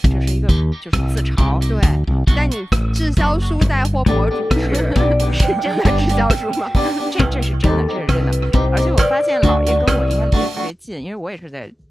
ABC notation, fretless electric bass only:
X:1
M:4/4
L:1/16
Q:1/4=67
K:G
V:1 name="Fretless electric bass" clef=bass
C,,2 _E,, z C,,2 C,,2 D,, C,, B,,, z A,,,2 F,,,2 | G,,,2 A,,, z B,,,2 B,,,2 z2 G,,,2 z4 | C,,2 _E,, z C,,2 C,,2 z2 D,,2 C,,2 z2 |]